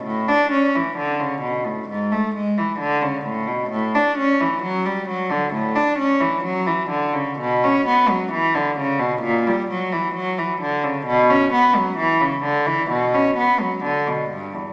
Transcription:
\new Staff \with { instrumentName = "Cello" } { \clef bass \time 4/4 \key a \mixolydian \tempo 4 = 65 a,16 d'16 cis'16 e16 d16 cis16 b,16 a,16 gis,16 a16 gis16 e16 d16 cis16 a,16 b,16 | a,16 d'16 cis'16 e16 fis16 g16 fis16 d16 a,16 d'16 cis'16 e16 fis16 e16 d16 cis16 | b,16 cis'16 b16 fis16 e16 d16 cis16 b,16 ais,16 g16 fis16 e16 fis16 e16 d16 cis16 | b,16 cis'16 b16 fis16 e16 cis16 d16 e16 b,16 cis'16 b16 fis16 d16 b,16 g,16 e,16 | }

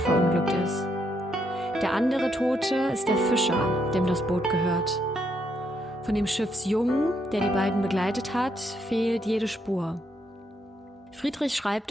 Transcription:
<<
  \new Staff \with { instrumentName = "Clean electric guitar" } { \time 4/4 \key g \major \tempo 4 = 62 b'8 g'4 fis'8 e'8 e'8 g'8 a'8 | b'4 a'8. fis'4.~ fis'16 r8 | g'1 | }
  \new Staff \with { instrumentName = "Grand piano" } { \time 4/4 \key g \major << { <g b fis''>2 r4. <g b fis'>8 | <a d' fis'>2 r4. <a d' fis'>8 | <g b fis''>1 | } \\ { <g, d>1 | <d, a,>1 | g,1 | } >> }
>>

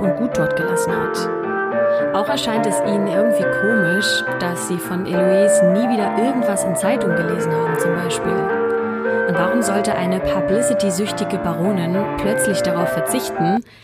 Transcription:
<<
  \new Staff \with { instrumentName = "Flute" } { \time 6/8 \key g \dorian \tempo 4. = 71 d''8 c''8 bes'8 a'4 g'8 | d''4 e''8 f''16 d''16 e''8 d''8 | c''4. r4. | d''4 e''16 g''16 f''8. d''16 e''8 |
d''16 bes'16 c''16 a'16 bes'8 a'16 c''16 bes'16 a'16 g'8 | \key d \minor bes'4 c''8 cis''8 f''8 e''8 | d''4. r4 e''8 | d''8 c''8 d''8 e''8 f''8 g''8 | }
  \new Staff \with { instrumentName = "Lute" } { \time 6/8 \key g \dorian r4. <bes f' g'>4. | r4. <bes f' bes'>4. | <c' f' g'>4. <c' e' g'>4. | <c' f' a'>4. <bes f' bes'>4. |
r4. <bes f' g'>4. | \key d \minor <bes g'>4. <a e' g'>4. | r4. <a d' f'>4. | <a d' f'>4. <c' g'>4. | }
  \new Staff \with { instrumentName = "Lute" } { \clef bass \time 6/8 \key g \dorian d8 a,8 f,8 d,8 f,8 a,8 | bes,8 d8 c8 d8 e8 d8 | c8 a,8 bes,8 c8 a,8 bes,8 | f,8 d,8 e,8 d,8 e,8 r8 |
d,8 g,8 bes,8 d8 bes,8 a,8 | \key d \minor g,8 a,8 bes,8 a,8 bes,8 cis8 | d8 bes,8 g,8 f,8 a,8 c8 | d8 c8 bes,8 c8 a,8 bes,8 | }
  \new Staff \with { instrumentName = "Cello" } { \clef bass \time 6/8 \key g \dorian d8 a,8 f,8 d,8 f,8 a,8 | bes,8 d8 c8 d8 e8 d8 | c8 a,8 bes,8 c8 a,8 bes,8 | f,8 d,8 e,8 d,8 e,8 c,8 |
d,8 g,8 bes,8 d8 bes,8 a,8 | \key d \minor g,8 a,8 bes,8 a,8 bes,8 cis8 | d8 bes,8 g,8 f,8 a,8 c8 | d8 c8 bes,8 c8 a,8 bes,8 | }
>>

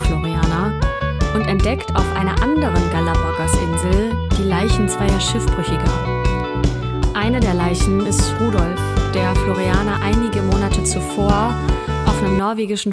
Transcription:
<<
  \new Staff \with { instrumentName = "Clean electric guitar" } { \time 4/4 \key b \minor \tempo 4 = 155 fis'8 a'8 b'8 a'8 b'8 b'8 a'8 fis'8 | g'8 a'8 b'8 a'8 b'8 b'8 a'8 g'8 | g'8 a'8 b'8 a'8 b'8 b'8 a'8 g'8 | fis'8 a'8 b'8 a'8 b'8 b'8 a'8 fis'8 |
fis'8 a'8 b'8 a'8 b'8 b'8 a'8 fis'8 | g'8 a'8 b'8 a'8 b'8 b'8 a'8 fis'8 | g'8 a'8 b'8 a'8 b'8 b'8 a'8 fis'8 | fis'8 a'8 b'8 a'8 b'8 b'8 a'8 fis'8 | }
  \new Staff \with { instrumentName = "Trumpet" } { \time 4/4 \key b \minor r4 a'4 cis''8 cis''8 d''4 | r4 g'4 b'8 b'16 a'8. b'8~ | b'2. r8 g'8 | fis'4 fis'4 a'4 b'8 b'8~ |
b'4. r2 r8 | r4 a'8. g'4.~ g'16 b'8 | b'4 a'2~ a'8 r8 | r4 fis'4 a'8 a'8 b'4 | }
  \new Staff \with { instrumentName = "Steel-string acoustic guitar" } { \time 4/4 \key b \minor r1 | r1 | r1 | <b, fis a d' fis'>8. <a d' fis'>4 <a d' fis'>8. <fis a d' fis'>8 <fis a d' fis'>8 <fis a d' fis'>8 |
<b, fis a d' fis'>8. <a d' fis'>4 <a d' fis'>8. <fis a d' fis'>8 <fis a d' fis'>8 <fis a d' fis'>8 | <g b d' a'>8. <b d' a'>4 <b d' a'>8. <g b d' a'>8 <g b d' a'>8 <g b d' a'>8 | <g b d' a'>8. <b d' a'>4 <b d' a'>8. <g b d' a'>8 <g b d' a'>8 <d a d' fis'>8 | <d a d' fis'>8. <a d' fis'>4 <a d' fis'>8. <d a d' fis'>8 <d a d' fis'>8 <d a d' fis'>8 | }
  \new Staff \with { instrumentName = "Picked electric bass" } { \clef bass \time 4/4 \key b \minor d,8 r16 d,16 r8 d,8. r16 d,8 d,8 d,8 | e,8 r16 e,16 e,8 e,8. r16 e,8 e,8 e,8 | e,8 r16 e,16 e,8 e,8. r16 e,8 e,8 e,8 | b,,8 r16 b,,16 b,,8 b,,8. r16 b,,8 b,,8 b,,8 |
b,,8 r16 b,,16 b,,8 b,,8. r16 b,,8 b,,8 b,,8 | g,,8 r16 g,,16 g,,8 g,,8. r16 g,,8 g,,8 g,,8 | g,,8 r16 g,,16 g,,8 g,,8. r16 g,,8 g,,8 d,8~ | d,8 r16 d,16 d,8 d,8. r16 d,8 d,8 d,8 | }
  \new DrumStaff \with { instrumentName = "Drums" } \drummode { \time 4/4 <hh bd>4 <hh bd sn>4 <hh bd>4 <hh bd sn>4 | <hh bd>4 <hh bd sn>4 <hh bd>4 <hh bd sn>4 | <hh bd>4 <hh bd sn>4 <hh bd>4 <hh bd sn>4 | <hh bd>4 <hh bd sn>4 <hh bd>4 <hh bd sn>4 |
<hh bd>4 <hh bd sn>4 <hh bd>4 <hh bd sn>4 | <hh bd>8 hho8 <hh bd sn>8 hho8 <hh bd>8 hho8 <hh bd sn>8 hho8 | <hh bd>8 hho8 <hh bd sn>8 hho8 <hh bd>8 hho8 <hh bd sn>8 <hho bd>8 | hh8 hho8 <hh bd sn>8 hho8 <hh bd>8 hho8 <hh bd sn>8 hho8 | }
>>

